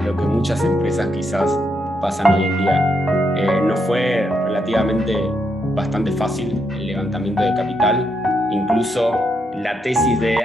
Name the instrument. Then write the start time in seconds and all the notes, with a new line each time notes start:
grand piano
Already playing: F2 C#5
0.18 G#4
0.22 C#3
0.59 F3 A#4
1.03 G#3
1.40 C#4 G#4
2.25 F#2 F5
2.67 C#3 F#5
3.07 D#5
3.13 F#3
3.48 A#3 C#5
3.93 C#4
4.31 D#5
4.73 C#2 C#5
5.15 C#5
5.19 G#2
5.63 C#3
6.07 F#3
6.53 C#2
6.96 G#2
7.37 B2 F#5
7.80 F#3 G#5
8.25 D#4 F#5
8.70 F#4 F5
9.13 B4 F#5
9.96 D#2 G#5
10.37 A#5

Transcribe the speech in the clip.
lo que muchas empresas quizás pasan hoy en día. Eh, nos fue relativamente bastante fácil el levantamiento de capital, incluso la tesis de